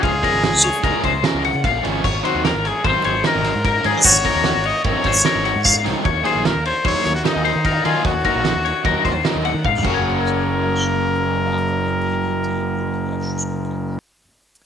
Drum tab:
CC |------------------------------|x-----------------------------|------------------------------|------------------------------|
RD |x--x--x--x--x--x--x--x--x--x--|---x--x--x--x--x--x--x--x--x--|x--x--x--x--x--x--x--x--x--x--|x--x--x--x--x--x--x--x--x--x--|
SD |------o-----------o-----o-----|------o--o--------o--o--o--o--|------o-----------o--o--o--o--|------o--------o--o--o--------|
T1 |------------------------------|------------------------------|------------------------------|------------------------------|
T2 |------------------------------|------------------------------|------------------------------|------------------------------|
BD |o--o--------o--o--------o-----|o-----------o-----------o-----|o--o--------o--o--------o-----|o-----------o-----------o-----|

CC |---------------------------x--|------------------------------|------------------------------|
RD |x--x--x--x--x--x--x--x--------|------------------------------|------------------------------|
SD |------o-----------o-----------|------------------------------|------------------------------|
T1 |------------------------o-----|------------------------------|------------------------------|
T2 |--------------------------o---|------------------------------|------------------------------|
BD |o--o--------o--o--------o--o--|------------------------------|------------------------------|